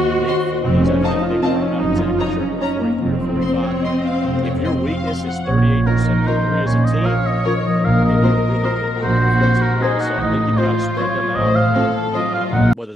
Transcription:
Already playing: D#3 C4 D#4 F#4 C5
0.09 C#5
0.28 C5 D#5 F#5 C6
0.48 D#4
0.65 F1 F2 C4
0.83 C4 C#4
1.03 D#4 D#5 F5 A5
1.23 F4
1.42 C4 D#5 F5 A5
1.62 C4 C#4
1.80 F#1 F#2 D#4
1.99 A#3 F4
2.19 C#4 D#4 C#5 A#5
2.40 C#4 D#4
2.60 C#4 C#5 A#5
2.81 A#3
3.01 F1 F2 C4
3.22 C4
3.42 F4 C5 C6
3.64 F#4 C#5
3.85 F4 D#5 C6
4.06 C4 F5
4.25 F1 F2 C5
4.45 C3 C#5
4.65 F4 D#5 C6
4.86 F#4 F5
5.06 F4 C6
5.26 C4 F#5
5.46 A#1 A#2 C#5
5.65 F3
5.86 C#4 D#4 F4 A#4
6.07 F3
6.26 D#3 C#4 F4 A#4 C5
6.47 F3
6.65 A#1 A#2 C#4 C#5
6.85 D#5
7.04 C#4 F4 A#4 C#5 F5
7.26 F3 D#5
7.45 D#3 C#4 F4 A#4 C#5
7.66 F3 D#5
7.84 A#1 A#2 A#4 F5
8.04 A#3 D#5
8.23 C4 F#4 C5
8.44 A#3
8.64 G#3 C4 F#4 A#4 C5
8.84 A#3
9.02 A#1 A#2 F#4 C5
9.22 C4
9.41 C4 F#4 C5
9.62 A#3 A#4
9.81 G#3 C4 D#4 F#4 G#4 C5
10.01 A#3 F#4
10.19 A1 A2 D#5
10.39 A3
10.57 C4 F4 C5
10.78 A3
10.96 F#3 C4 F4 C5 C#5
11.18 A3
11.36 A1 A2 C5 D#5
11.55 C4 F5
11.75 C4 F4 A4 C5
11.95 A3
12.14 F#3 C4 F4 C5 D#5
12.34 A3 F5
12.52 A#1 A#2 D#4 F#5

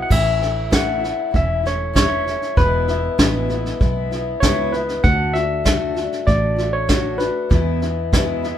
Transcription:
Already playing: B3
0.02 F#5
0.09 A1 A2 E3 A3 C#4 E4 E5, kick, snare, crash
0.39 A3 C#4 E4, snare
0.71 A2 E3 A3 C#4 E4 F#5, kick, snare, hi-hat pedal
1.00 A3 C#4 E4, snare
1.31 E1 E3 A3 C#4 E4, kick, snare
1.36 E5
1.63 A3 C#4 E4 C#5, snare
1.93 A2 E3 A3 C#4 E4 C#5, kick, snare, hi-hat pedal
2.25 A3 C#4 E4, snare
2.42 snare
2.56 E1 E2 B2 E3 G#3 B3 E4 B4, kick, snare
2.88 E3 G#3 B3 E4, snare
3.18 A1 E2 B2 E3 G#3 B3 E4, kick, snare, hi-hat pedal
3.49 E3 G#3 B3 E4, snare
3.66 snare
3.80 B1 E3 G#3 B3 E4, kick, snare
4.11 E3 G#3 B3 E4, snare
4.40 C#2 E2 B2 E3 G#3 B3 E4 C#5, kick, snare, hi-hat pedal
4.72 E3 G#3 B3 E4 B4, snare
4.89 snare
5.03 D2 D3 A3 D4 F#4 F#5, kick, snare
5.33 A3 D4 F#4 E5, snare
5.64 D3 A3 D4 F#4, kick, snare, hi-hat pedal
5.94 A3 D4 F#4, snare
6.12 snare
6.25 A1 D3 A3 D4 F#4 D5, kick, snare
6.56 A3 D4 F#4, snare
6.73 C#5
6.87 D3 A3 D4 F#4, kick, snare, hi-hat pedal
7.18 A3 D4 F#4 B4, snare
7.49 E2 B2 E3 G#3 B3 E4, kick, snare
7.80 E3 G#3 B3 E4, snare
8.12 E2 B2 E3 G#3 B3 E4, kick, snare, hi-hat pedal
8.43 E3 G#3 B3 E4, snare

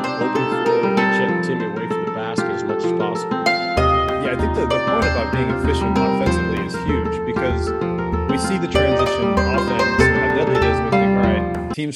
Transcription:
Already playing: C3 C4 D4 D#4 F4 G4
0.04 C5
0.21 D#4
0.35 C3 A4
0.52 F4
0.66 D#4 A#4
0.83 G3
0.97 C4 A4
1.28 F3
1.60 C5
1.76 A#4
1.90 A4
2.07 A4
2.38 F4 G4
2.69 A4
2.84 F3
3.00 A#4
3.15 A4
3.31 C4
3.46 F4 F5
3.77 C3 D#5, djembe slap, djembe bass
3.94 djembe slap, djembe tone
4.08 G4, djembe slap
4.25 F4
4.39 D#4, djembe bass
4.56 D#4, djembe tone
4.70 D5
4.87 C4 D4, djembe slap
5.02 C5, djembe slap, djembe bass
5.18 D#4
5.33 C3, djembe slap
5.49 F4
5.64 D#4, djembe bass
5.81 G3, djembe tone
5.95 C4 A#4
6.26 F3 C5, djembe slap, djembe bass
6.42 djembe slap, djembe tone
6.57 C5, djembe slap
6.74 A#4
6.88 A4, djembe bass
7.05 A4, djembe slap, djembe tone
7.36 F4 G4
7.50 djembe bass
7.67 A4, djembe tone
7.81 F3
7.98 A#4, djembe slap
8.12 A4, djembe bass
8.28 C4, djembe tone
8.44 F4
8.74 C3 G4 D5, djembe bass
8.91 D#4, djembe slap, djembe tone
8.99 D#5
9.06 D5, djembe slap
9.22 G3
9.37 C5, djembe bass
9.53 F4, djembe tone
9.58 C5
9.68 D#4, djembe slap
9.79 C5
9.84 D#4
9.98 C3 A4, djembe bass
10.15 D4, djembe tone
10.30 D#4, djembe slap
10.47 C3
10.55 A4
10.61 G4, djembe bass
10.78 djembe slap, djembe tone
10.92 G3 F4
11.23 F3 C5, djembe bass
11.40 djembe slap, djembe tone
11.55 djembe slap
11.70 C4

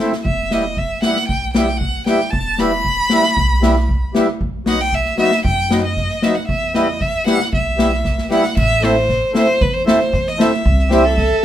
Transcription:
0.00 A3 C4 E4
0.13 snare
0.24 E1 E5, kick
0.51 G3 B3 E4 D#5, snare
0.77 E5, kick
1.02 G3 B3 E4 F#5, snare
1.16 snare
1.28 B1 G5, kick, snare
1.53 G3 B3 E4 G5, snare
1.68 snare
1.78 F#5, kick
2.06 G3 B3 E4 G5, snare
2.20 snare
2.31 E1 A5, kick
2.58 G3 B3 E4 B5, snare
2.85 kick
3.10 G3 B3 E4, snare
3.23 snare
3.36 B1, kick
3.62 G3 B3 E4, snare
3.76 snare
3.89 kick
4.14 G3 B3 E4, snare
4.41 B1, kick
4.66 F#3 B3 D#4 F#5, snare
4.81 G5
4.93 E5, kick
5.05 snare
5.17 F#3 B3 D#4 E5, snare
5.31 snare
5.44 F#2 G5, kick
5.70 F#3 B3 D#4, snare
5.85 D#5
5.97 kick, snare
6.10 snare
6.22 F#3 B3 D#4 E5, snare
6.35 F#5
6.47 E2 E5, kick
6.74 G3 B3 E4 D#5, snare
7.01 E5, kick, snare
7.26 G3 B3 E4 F#5, snare
7.40 snare
7.53 B1 E5, kick
7.77 G3 B3 E4, snare
7.92 snare
8.05 kick, snare
8.18 snare
8.30 G3 B3 E4 F#5, snare
8.44 snare
8.57 A1 E5, kick, crash
8.70 snare
8.81 A3 C4 E4 C5, snare
9.09 kick, snare
9.33 A3 C4 E4 C5, snare
9.61 E2 B4, kick
9.73 C5
9.86 A3 C4 E4 C5, snare
10.01 snare
10.13 E2, kick, snare
10.27 D#5, snare
10.38 A3 C4 E4, snare
10.42 E5
10.53 snare
10.65 C2, kick
10.79 snare
10.89 G3 C4 E4 G4, snare
11.05 A4
11.16 A4, kick, snare

